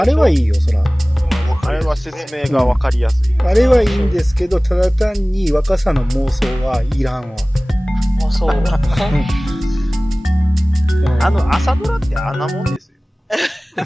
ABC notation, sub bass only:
X:1
M:4/4
L:1/8
Q:"Swing 16ths" 1/4=94
K:F#m
V:1 name="Sub bass" clef=bass
D,,4- D,, z3 | B,,,4- B,,, B,,, A,,,2 | E,,,4- E,,, z2 F,,, | F,,,4- F,,, F,,, E,,,2 |
D,,4- D,, z3 |]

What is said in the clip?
あれはいい。いよ、そら。あれは説明がわかりやすい。あれはいいんですけど、ただ単に若さの妄想はいらんわ。あ、そう。うんあの、朝ドラってあんなもんですよ。